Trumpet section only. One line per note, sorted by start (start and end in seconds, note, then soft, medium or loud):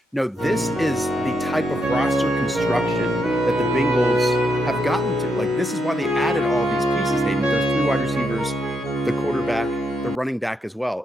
0.39 0.72 A#4 medium
0.75 1.79 F#4 medium
1.82 2.50 C#5 medium
2.55 3.20 A#4 medium
3.24 5.68 B4 loud
6.03 6.35 G#4 loud
6.38 7.43 F4 loud
7.42 8.08 C#5 loud
8.14 8.25 C#5 medium
8.38 8.48 A#4 medium
8.62 8.83 G#4 medium
8.86 10.15 F4 medium